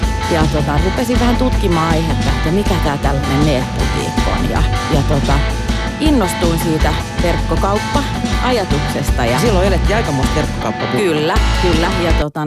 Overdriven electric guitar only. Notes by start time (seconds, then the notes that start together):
Already playing: E3
0.02 A3
0.20 A4
0.39 C#4
0.59 A3
0.78 E3
0.98 A3
1.16 A3
1.34 E3
1.55 A3
1.73 A4
1.91 C#4
2.11 B3
2.29 B3
2.47 D4
2.67 B3
2.86 B3
3.04 B3
3.24 G4
3.43 D4
3.61 B3
3.79 B3
4.02 D4
4.19 B3
4.39 B3
4.58 B3
4.76 G4
4.97 D4
5.15 B3
5.33 E3
5.52 A3
5.71 A3
5.89 E3
6.08 A3
6.28 A4
6.45 C#4
6.64 A3
6.82 E3
7.02 A3
7.19 A3
7.38 E3
7.56 A3
7.76 A4
7.94 C#4
8.13 B3
8.32 B3
8.51 D4
8.70 B3
8.89 B3
9.08 B3
9.27 G4
9.46 D4
9.66 B3
9.85 B3
10.04 D4
10.24 B3
10.42 B3
10.60 B3
10.80 G4
10.98 D4
11.17 B3
11.36 E3 A3 C#4 A4
11.54 E3 A3 C#4 A4
11.73 E3 A3 C#4 A4
11.91 E3 A3 C#4 A4
12.10 E3 A3 C#4 A4